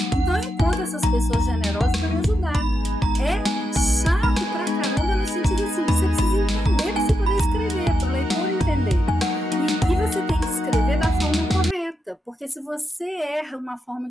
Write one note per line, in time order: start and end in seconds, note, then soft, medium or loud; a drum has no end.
0.00 0.10 A#3 medium
0.00 0.10 D#4 medium
0.12 0.38 D#2 loud
0.12 0.30 F#3 medium
0.12 0.30 A#3 medium
0.12 0.30 D#4 loud
0.12 0.39 F#5 loud
0.12 kick loud
0.12 closed hi-hat medium
0.43 closed hi-hat medium
0.59 0.71 D#2 medium
0.59 1.00 F#3 medium
0.59 1.00 A#3 medium
0.59 1.00 D#4 medium
0.59 0.71 G#5 medium
0.59 kick loud
0.73 cross-stick medium
0.73 closed hi-hat medium
1.03 1.29 A#1 medium
1.03 1.31 F#3 medium
1.03 1.31 A#3 medium
1.03 1.31 D#4 medium
1.03 1.18 A#5 medium
1.03 closed hi-hat medium
1.33 1.74 D#2 loud
1.33 1.77 F#3 loud
1.33 1.77 A#3 medium
1.33 1.77 D#4 loud
1.33 1.48 A#5 medium
1.33 kick medium
1.33 closed hi-hat medium
1.64 snare medium
1.64 closed hi-hat medium
1.80 2.18 E2 loud
1.80 1.95 F#3 medium
1.80 1.95 A#3 medium
1.80 1.95 D#4 medium
1.80 1.93 F#5 medium
1.80 kick medium
1.94 cross-stick loud
1.94 snare loud
1.94 closed hi-hat medium
2.11 2.25 F#3 medium
2.11 2.25 A#3 medium
2.11 2.25 D#4 medium
2.24 2.50 D#2 medium
2.24 kick loud
2.24 closed hi-hat medium
2.54 2.95 G#1 loud
2.54 2.72 G#3 medium
2.54 2.72 B3 medium
2.54 2.72 D#4 loud
2.54 7.36 D#4 medium
2.54 7.36 G#4 medium
2.54 7.36 B4 medium
2.54 7.36 G#5 medium
2.54 2.81 B5 loud
2.54 kick loud
2.54 closed hi-hat medium
2.85 closed hi-hat medium
3.01 3.40 G#1 medium
3.01 3.42 G#3 medium
3.01 3.42 B3 medium
3.01 3.42 D#4 medium
3.01 3.14 A#5 medium
3.01 kick medium
3.15 closed hi-hat medium
3.45 3.74 G#3 medium
3.45 3.74 B3 medium
3.45 3.74 D#4 medium
3.45 3.60 G#5 medium
3.45 snare loud
3.45 closed hi-hat medium
3.75 4.17 B1 loud
3.75 4.19 G#3 loud
3.75 4.19 B3 medium
3.75 4.19 D#4 loud
3.75 3.91 G#5 medium
3.75 kick medium
3.75 closed hi-hat medium
4.06 kick loud
4.06 closed hi-hat medium
4.23 4.35 A#1 loud
4.23 4.63 G#3 medium
4.23 4.64 B3 medium
4.23 4.64 D#4 medium
4.23 4.35 B5 medium
4.36 4.81 G#5 medium
4.36 cross-stick loud
4.36 snare loud
4.36 closed hi-hat medium
4.66 4.95 G#3 medium
4.66 4.95 B3 medium
4.66 4.95 D#4 medium
4.66 closed hi-hat medium
4.84 snare medium
4.97 5.23 G#1 loud
4.97 5.15 G#3 loud
4.97 5.15 B3 medium
4.97 5.15 D#4 loud
4.97 5.24 G#5 loud
4.97 kick loud
4.97 closed hi-hat medium
5.28 closed hi-hat medium
5.44 5.56 G#1 medium
5.44 5.85 G#3 medium
5.44 5.85 B3 medium
5.44 5.85 D#4 medium
5.44 5.56 A#5 medium
5.44 kick loud
5.58 closed hi-hat medium
5.88 6.14 D#2 loud
5.88 6.16 G#3 medium
5.88 6.16 B3 medium
5.88 6.16 D#4 medium
5.88 6.03 B5 medium
5.88 closed hi-hat medium
6.18 6.67 G#1 loud
6.18 6.61 G#3 loud
6.18 6.62 B3 medium
6.18 6.62 D#4 loud
6.18 6.33 B5 medium
6.18 closed hi-hat medium
6.49 snare medium
6.49 closed hi-hat medium
6.65 7.03 A#1 medium
6.65 6.80 G#3 medium
6.65 6.80 B3 medium
6.65 6.80 D#4 medium
6.65 6.77 A#5 medium
6.65 kick medium
6.79 cross-stick loud
6.79 snare loud
6.79 closed hi-hat medium
6.96 7.10 G#3 medium
6.96 7.10 B3 medium
6.96 7.10 D#4 medium
6.96 7.08 G#5 medium
7.09 7.41 G#1 loud
7.09 kick loud
7.09 closed hi-hat medium
7.26 7.38 B5 medium
7.39 7.80 D#2 loud
7.39 7.57 F#3 medium
7.39 7.57 A#3 medium
7.39 11.71 D#4 medium
7.39 7.57 D#4 loud
7.39 11.71 F#4 medium
7.39 11.71 A#4 medium
7.39 11.71 F#5 medium
7.39 7.66 A#5 loud
7.39 kick loud
7.39 closed hi-hat medium
7.70 closed hi-hat medium
7.86 8.25 D#2 medium
7.86 8.27 F#3 medium
7.86 8.27 A#3 medium
7.86 8.27 D#4 medium
7.86 7.99 G#5 medium
7.86 kick medium
8.00 closed hi-hat medium
8.30 8.58 F#3 medium
8.30 8.58 A#3 medium
8.30 8.59 D#4 medium
8.30 8.45 F#5 medium
8.30 snare loud
8.30 closed hi-hat medium
8.60 9.02 F#2 loud
8.60 9.04 F#3 loud
8.60 9.04 A#3 medium
8.60 9.04 D#4 loud
8.60 8.76 A#5 medium
8.60 kick loud
8.60 closed hi-hat medium
8.91 kick loud
8.91 closed hi-hat medium
9.08 9.19 E2 medium
9.08 9.48 F#3 medium
9.08 9.48 A#3 medium
9.08 9.49 D#4 medium
9.08 9.20 G#5 medium
9.21 9.66 F#5 loud
9.21 cross-stick loud
9.21 snare loud
9.21 closed hi-hat medium
9.51 9.80 F#3 medium
9.51 9.80 A#3 medium
9.51 9.80 D#4 medium
9.51 closed hi-hat medium
9.68 snare medium
9.82 10.08 D#2 loud
9.82 9.99 F#3 medium
9.82 9.99 A#3 medium
9.82 10.00 D#4 loud
9.82 10.09 F#5 loud
9.82 kick loud
9.82 closed hi-hat medium
10.12 closed hi-hat medium
10.29 10.41 D#2 medium
10.29 10.70 F#3 medium
10.29 10.70 A#3 medium
10.29 10.70 D#4 medium
10.29 10.41 A#5 medium
10.29 kick loud
10.42 cross-stick medium
10.42 closed hi-hat medium
10.73 10.99 A#1 medium
10.73 11.01 F#3 medium
10.73 11.01 A#3 medium
10.73 11.01 D#4 medium
10.73 10.88 G#5 medium
10.73 closed hi-hat medium
11.03 11.44 D#2 loud
11.03 11.46 F#3 loud
11.03 11.46 A#3 medium
11.03 11.47 D#4 loud
11.03 11.18 F#5 medium
11.03 kick medium
11.03 snare medium
11.03 closed hi-hat medium
11.20 snare medium
11.34 snare medium
11.34 closed hi-hat medium
11.50 11.71 E2 loud
11.50 11.64 F#3 medium
11.50 11.65 A#3 medium
11.50 11.65 D#4 medium
11.50 11.62 F#5 medium
11.50 snare medium
11.64 snare loud
11.64 closed hi-hat medium